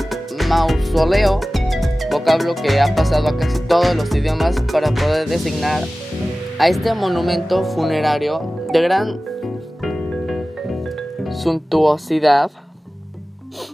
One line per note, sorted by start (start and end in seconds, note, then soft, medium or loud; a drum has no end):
0.00 0.36 E5 medium
0.00 cross-stick loud
0.00 low bongo medium
0.00 shaker medium
0.11 0.30 B4 medium
0.11 cross-stick loud
0.11 high bongo medium
0.11 shaker medium
0.28 shaker medium
0.40 0.65 F#1 loud
0.40 0.57 B3 medium
0.40 0.57 C#4 medium
0.40 0.57 E4 medium
0.40 0.57 F#4 medium
0.40 cross-stick loud
0.40 clap loud
0.40 shaker medium
0.57 shaker medium
0.68 1.07 E1 loud
0.68 1.10 G#3 medium
0.68 1.10 B3 medium
0.68 1.10 D#4 medium
0.68 1.10 F#4 loud
0.68 0.79 G#4 medium
0.68 kick loud
0.68 low conga medium
0.68 shaker medium
0.85 shaker medium
0.97 1.08 B4 medium
0.97 high bongo soft
0.97 low bongo soft
0.97 low conga medium
0.97 shaker medium
1.13 1.38 F#1 medium
1.13 1.26 G#3 medium
1.13 1.26 B3 medium
1.13 1.26 D#4 medium
1.13 1.26 F#4 medium
1.13 1.22 B4 medium
1.13 shaker soft
1.26 high bongo medium
1.26 shaker medium
1.42 1.50 C#5 medium
1.42 cross-stick medium
1.42 shaker medium
1.54 1.93 E1 loud
1.54 1.71 G#3 medium
1.54 1.71 B3 medium
1.54 1.71 D#4 medium
1.54 1.71 F#4 medium
1.54 1.72 F#5 loud
1.54 kick medium
1.54 low bongo medium
1.54 shaker medium
1.70 1.79 B4 medium
1.70 1.85 E5 medium
1.70 shaker medium
1.82 2.02 B4 medium
1.82 kick medium
1.82 low conga medium
1.82 shaker medium
1.99 2.27 D#5 medium
1.99 shaker medium
2.11 2.28 G#3 medium
2.11 2.28 B3 medium
2.11 2.28 D#4 medium
2.11 2.28 F#4 medium
2.11 cross-stick medium
2.11 shaker soft
2.28 2.67 E5 loud
2.28 cross-stick loud
2.28 low bongo medium
2.28 shaker medium
2.40 cross-stick loud
2.40 high bongo medium
2.40 shaker medium
2.56 2.69 G#3 medium
2.56 2.69 B3 medium
2.56 2.69 D#4 medium
2.56 2.69 F#4 medium
2.56 2.69 D#5 medium
2.56 shaker medium
2.69 2.93 G#1 loud
2.69 2.79 C#5 medium
2.69 2.86 F#5 loud
2.69 cross-stick loud
2.69 clap loud
2.69 shaker medium
2.85 4.65 E5 medium
2.85 shaker medium
2.97 3.44 A1 loud
2.97 3.38 B3 medium
2.97 3.38 C#4 medium
2.97 3.38 E4 medium
2.97 3.39 F#4 loud
2.97 3.08 C#5 loud
2.97 kick loud
2.97 low conga medium
2.97 shaker medium
3.14 shaker medium
3.26 3.37 B4 medium
3.26 high bongo medium
3.26 low bongo medium
3.26 low conga medium
3.42 3.67 B1 loud
3.42 3.54 B3 medium
3.42 3.55 C#4 medium
3.42 3.55 E4 medium
3.42 3.55 F#4 medium
3.42 kick medium
3.42 mid tom medium
3.42 shaker soft
3.55 high bongo medium
3.55 shaker medium
3.70 3.79 A4 medium
3.70 cross-stick loud
3.70 shaker medium
3.83 4.07 A1 loud
3.83 4.00 B3 medium
3.83 4.00 C#4 medium
3.83 4.00 E4 medium
3.83 4.00 F#4 medium
3.83 clap loud
3.83 mid tom medium
3.83 low bongo medium
3.99 4.07 G#4 medium
3.99 shaker medium
4.11 4.36 A1 loud
4.11 kick medium
4.11 low conga medium
4.11 shaker medium
4.28 high bongo medium
4.28 shaker medium
4.40 4.57 B3 medium
4.40 4.57 C#4 medium
4.40 4.57 E4 medium
4.40 4.57 F#4 medium
4.40 4.51 G#4 medium
4.40 kick medium
4.40 cross-stick medium
4.40 shaker medium
4.57 4.67 B1 medium
4.57 cross-stick loud
4.57 low bongo medium
4.57 shaker medium
4.69 4.87 F#4 medium
4.69 cross-stick loud
4.69 high bongo medium
4.69 shaker medium
4.85 4.96 A1 medium
4.85 4.98 B3 medium
4.85 4.98 C#4 medium
4.85 4.98 E4 medium
4.85 4.98 F#4 medium
4.85 mid tom loud
4.85 shaker medium
4.97 5.11 F#1 medium
4.97 cross-stick loud
4.97 clap loud
4.97 shaker medium
5.14 shaker medium
5.25 5.67 E2 medium
5.25 5.67 G#3 medium
5.25 5.67 B3 medium
5.25 5.67 D#4 medium
5.25 5.67 F#4 medium
5.25 5.37 G#4 medium
5.25 downlifter medium
5.55 5.65 B4 medium
5.71 5.83 E2 medium
5.71 5.83 G#3 medium
5.71 5.83 B3 medium
5.71 5.83 D#4 medium
5.71 5.84 F#4 medium
5.71 5.79 B4 medium
6.00 6.07 C#5 medium
6.11 6.28 E2 medium
6.11 6.28 G#3 medium
6.11 6.28 B3 medium
6.11 6.28 D#4 medium
6.11 6.29 F#4 medium
6.29 6.36 B4 medium
6.41 6.58 B4 medium
6.69 6.85 E2 medium
6.69 6.85 G#3 medium
6.69 6.86 B3 medium
6.69 6.86 D#4 medium
6.69 6.86 F#4 medium
6.98 7.27 F#5 loud
7.14 7.26 E2 medium
7.14 7.26 G#3 medium
7.14 7.26 B3 medium
7.14 7.26 D#4 medium
7.14 7.26 F#4 medium
7.14 7.22 D#5 medium
7.26 7.37 C#5 medium
7.26 7.56 E5 loud
7.54 7.95 A2 medium
7.54 7.95 B3 medium
7.54 7.96 C#4 medium
7.54 7.96 E4 medium
7.54 7.96 F#4 medium
7.54 7.65 B4 medium
7.54 7.68 C#5 medium
7.83 7.94 C#5 medium
7.83 8.71 E5 loud
7.99 8.12 A2 medium
7.99 8.12 B3 medium
7.99 8.12 C#4 medium
7.99 8.12 E4 medium
7.99 8.12 F#4 medium
8.29 8.36 C#5 medium
8.40 8.57 A2 medium
8.40 8.57 B3 medium
8.40 8.57 C#4 medium
8.40 8.57 E4 medium
8.40 8.57 F#4 medium
8.57 8.65 B4 medium
8.69 9.51 F#5 medium
8.97 9.14 A2 medium
8.97 9.14 B3 medium
8.97 9.14 C#4 medium
8.97 9.14 E4 medium
8.97 9.14 F#4 medium
8.97 9.08 A4 medium
9.26 9.44 B4 medium
9.42 9.55 A2 medium
9.42 9.55 B3 medium
9.42 9.55 C#4 medium
9.42 9.55 E4 medium
9.42 9.55 F#4 medium
9.83 10.24 E2 medium
9.83 10.24 G#3 medium
9.83 10.24 B3 medium
9.83 10.24 D#4 medium
9.83 10.24 F#4 medium
9.83 9.94 G#4 medium
10.12 10.22 B4 medium
10.28 10.40 E2 medium
10.28 10.40 G#3 medium
10.28 10.41 B3 medium
10.28 10.41 D#4 medium
10.28 10.41 F#4 medium
10.28 10.36 B4 medium
10.57 10.65 C#5 medium
10.68 10.85 E2 medium
10.68 10.85 G#3 medium
10.68 10.86 B3 medium
10.68 10.86 D#4 medium
10.68 10.86 F#4 medium
10.86 10.93 B4 medium
10.98 11.16 B4 medium
11.25 11.42 E2 medium
11.25 11.42 G#3 medium
11.25 11.43 B3 medium
11.25 11.43 D#4 medium
11.25 11.43 F#4 medium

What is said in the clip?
mausoleo, vocablo que ha pasado a casi todos los idiomas para poder designar a este monumento funerario de gran suntuosidad